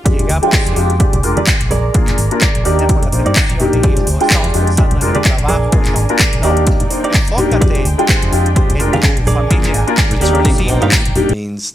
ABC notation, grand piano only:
X:1
M:4/4
L:1/16
Q:"Swing 16ths" 1/4=127
K:Fdor
V:1 name="Grand piano"
[A,DFG]2 z [A,DFg]3 [A,DFG] z [A,DFG] z [A,DFB] z4 z | [B,DFA]2 z [B,DFB] z2 [B,DEG]2 [B,DEG] z [B,DEc]2 z2 [B,DEG]2 | [A,F]2 z [A,DFg]3 [A,DFG] z [A,DFG] z [A,DFB] z4 z | [B,DFA]2 z [B,DFB] z2 [B,DEG]2 [B,DE] z [B,DEc]2 z2 [B,DEG]2 |
[A,DFG]2 z [A,DFg]3 [A,DFG] z [A,DFG] z [A,DFB] z4 z | [B,DFA]2 z [B,DFB] z2 [B,DEG]2 [DE] z [B,DEc]2 z2 [B,DEG]2 |]